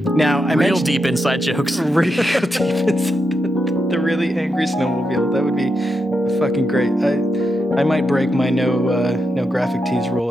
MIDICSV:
0, 0, Header, 1, 2, 480
1, 0, Start_track
1, 0, Tempo, 638298
1, 32, Time_signature, 4, 2, 24, 8
1, 7666, End_track
2, 0, Start_track
2, 0, Title_t, "Tine electric piano"
2, 0, Program_c, 0, 4
2, 0, Control_c, 0, 64, 127
2, 36, Note_on_c, 0, 53, 95
2, 42, Control_c, 0, 64, 0
2, 42, Note_on_c, 0, 58, 88
2, 45, Note_on_c, 0, 60, 90
2, 48, Note_on_c, 0, 62, 90
2, 51, Note_on_c, 0, 68, 117
2, 166, Control_c, 0, 64, 127
2, 370, Note_off_c, 0, 53, 0
2, 372, Note_off_c, 0, 58, 0
2, 374, Note_off_c, 0, 60, 0
2, 376, Note_off_c, 0, 62, 0
2, 377, Note_off_c, 0, 68, 0
2, 426, Note_on_c, 0, 53, 73
2, 427, Note_on_c, 0, 58, 69
2, 433, Note_on_c, 0, 60, 64
2, 435, Note_on_c, 0, 62, 58
2, 439, Note_on_c, 0, 70, 76
2, 1242, Note_off_c, 0, 53, 0
2, 1243, Note_off_c, 0, 58, 0
2, 1246, Note_off_c, 0, 60, 0
2, 1247, Note_off_c, 0, 62, 0
2, 1249, Note_off_c, 0, 70, 0
2, 1950, Note_on_c, 0, 54, 120
2, 1951, Note_on_c, 0, 59, 106
2, 1957, Note_on_c, 0, 61, 105
2, 1961, Control_c, 0, 64, 0
2, 1961, Note_on_c, 0, 63, 103
2, 1963, Note_on_c, 0, 70, 125
2, 2075, Control_c, 0, 64, 127
2, 2606, Note_off_c, 0, 54, 0
2, 2606, Note_off_c, 0, 59, 0
2, 2610, Note_off_c, 0, 61, 0
2, 2611, Note_off_c, 0, 63, 0
2, 2612, Note_off_c, 0, 70, 0
2, 2669, Note_on_c, 0, 54, 76
2, 2673, Note_on_c, 0, 59, 74
2, 2679, Note_on_c, 0, 61, 72
2, 2681, Note_on_c, 0, 63, 67
2, 2683, Note_on_c, 0, 71, 87
2, 2802, Note_off_c, 0, 54, 0
2, 2804, Note_off_c, 0, 59, 0
2, 2807, Note_off_c, 0, 61, 0
2, 2808, Note_off_c, 0, 63, 0
2, 2809, Note_off_c, 0, 71, 0
2, 2820, Note_on_c, 0, 54, 77
2, 2826, Note_on_c, 0, 59, 70
2, 2831, Note_on_c, 0, 61, 69
2, 2832, Note_on_c, 0, 63, 70
2, 2836, Note_on_c, 0, 65, 86
2, 3407, Note_on_c, 0, 78, 63
2, 3413, Note_on_c, 0, 73, 54
2, 3541, Note_off_c, 0, 78, 0
2, 3544, Note_off_c, 0, 73, 0
2, 3559, Note_on_c, 0, 80, 70
2, 3563, Note_on_c, 0, 75, 61
2, 3637, Note_off_c, 0, 80, 0
2, 3639, Note_off_c, 0, 54, 0
2, 3639, Note_off_c, 0, 75, 0
2, 3642, Note_off_c, 0, 59, 0
2, 3644, Note_off_c, 0, 61, 0
2, 3645, Note_off_c, 0, 63, 0
2, 3647, Note_off_c, 0, 65, 0
2, 3652, Note_on_c, 0, 82, 73
2, 3656, Note_on_c, 0, 77, 62
2, 3784, Note_off_c, 0, 82, 0
2, 3786, Note_off_c, 0, 77, 0
2, 3796, Note_on_c, 0, 78, 69
2, 3802, Note_on_c, 0, 73, 52
2, 3880, Note_on_c, 0, 55, 117
2, 3881, Note_on_c, 0, 58, 104
2, 3883, Control_c, 0, 64, 0
2, 3888, Note_on_c, 0, 62, 104
2, 3891, Note_on_c, 0, 70, 121
2, 3893, Note_on_c, 0, 65, 101
2, 3993, Control_c, 0, 64, 127
2, 4016, Note_off_c, 0, 78, 0
2, 4020, Note_off_c, 0, 73, 0
2, 4531, Note_off_c, 0, 55, 0
2, 4531, Note_off_c, 0, 58, 0
2, 4535, Note_off_c, 0, 62, 0
2, 4537, Note_off_c, 0, 65, 0
2, 4537, Note_off_c, 0, 70, 0
2, 4594, Note_on_c, 0, 55, 74
2, 4600, Note_on_c, 0, 58, 69
2, 4604, Note_on_c, 0, 62, 71
2, 4605, Note_on_c, 0, 65, 67
2, 4610, Note_on_c, 0, 70, 93
2, 5029, Note_off_c, 0, 55, 0
2, 5033, Note_off_c, 0, 58, 0
2, 5035, Note_off_c, 0, 62, 0
2, 5035, Note_off_c, 0, 65, 0
2, 5037, Note_off_c, 0, 70, 0
2, 5078, Note_on_c, 0, 55, 89
2, 5080, Note_on_c, 0, 58, 81
2, 5083, Note_on_c, 0, 62, 71
2, 5086, Note_on_c, 0, 65, 79
2, 5089, Note_on_c, 0, 70, 89
2, 5317, Note_off_c, 0, 62, 0
2, 5319, Note_off_c, 0, 65, 0
2, 5320, Note_off_c, 0, 70, 0
2, 5321, Note_on_c, 0, 74, 60
2, 5326, Note_on_c, 0, 67, 56
2, 5545, Note_off_c, 0, 74, 0
2, 5547, Note_off_c, 0, 67, 0
2, 5564, Note_on_c, 0, 70, 73
2, 5569, Note_on_c, 0, 65, 67
2, 5699, Note_off_c, 0, 70, 0
2, 5702, Note_off_c, 0, 65, 0
2, 5712, Note_on_c, 0, 67, 66
2, 5716, Note_on_c, 0, 62, 55
2, 5730, Note_off_c, 0, 55, 0
2, 5731, Note_off_c, 0, 58, 0
2, 5795, Note_on_c, 0, 54, 124
2, 5799, Note_on_c, 0, 59, 107
2, 5801, Control_c, 0, 64, 0
2, 5802, Note_on_c, 0, 61, 113
2, 5804, Note_on_c, 0, 63, 110
2, 5810, Note_on_c, 0, 70, 127
2, 5935, Note_off_c, 0, 67, 0
2, 5936, Note_off_c, 0, 62, 0
2, 5938, Control_c, 0, 64, 127
2, 6448, Note_off_c, 0, 54, 0
2, 6450, Note_off_c, 0, 59, 0
2, 6452, Note_off_c, 0, 61, 0
2, 6453, Note_off_c, 0, 63, 0
2, 6456, Note_off_c, 0, 70, 0
2, 6515, Note_on_c, 0, 54, 78
2, 6517, Note_on_c, 0, 59, 69
2, 6519, Note_on_c, 0, 61, 76
2, 6523, Note_on_c, 0, 63, 70
2, 6527, Note_on_c, 0, 73, 92
2, 6644, Note_off_c, 0, 54, 0
2, 6645, Note_off_c, 0, 59, 0
2, 6647, Note_off_c, 0, 61, 0
2, 6649, Note_off_c, 0, 63, 0
2, 6651, Note_off_c, 0, 73, 0
2, 6659, Note_on_c, 0, 54, 77
2, 6662, Note_on_c, 0, 59, 76
2, 6666, Note_on_c, 0, 61, 63
2, 6672, Note_on_c, 0, 63, 69
2, 6673, Note_on_c, 0, 70, 84
2, 7238, Note_off_c, 0, 70, 0
2, 7239, Note_on_c, 0, 82, 61
2, 7247, Note_on_c, 0, 77, 60
2, 7377, Note_off_c, 0, 82, 0
2, 7381, Note_off_c, 0, 77, 0
2, 7389, Note_on_c, 0, 80, 71
2, 7396, Note_on_c, 0, 75, 60
2, 7472, Note_off_c, 0, 80, 0
2, 7475, Note_off_c, 0, 75, 0
2, 7479, Note_off_c, 0, 54, 0
2, 7480, Note_off_c, 0, 59, 0
2, 7482, Note_off_c, 0, 61, 0
2, 7485, Note_off_c, 0, 63, 0
2, 7485, Note_on_c, 0, 78, 72
2, 7491, Note_on_c, 0, 73, 68
2, 7620, Note_off_c, 0, 78, 0
2, 7623, Note_off_c, 0, 73, 0
2, 7635, Note_on_c, 0, 73, 62
2, 7638, Note_on_c, 0, 68, 58
2, 7666, Note_off_c, 0, 68, 0
2, 7666, Note_off_c, 0, 73, 0
2, 7666, End_track
0, 0, End_of_file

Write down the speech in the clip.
now I Real mentioned deep inside jokes. real deep inside the, the really angry snowmobile. That would be fucking great. I I might break my no uh, no graphic tees rule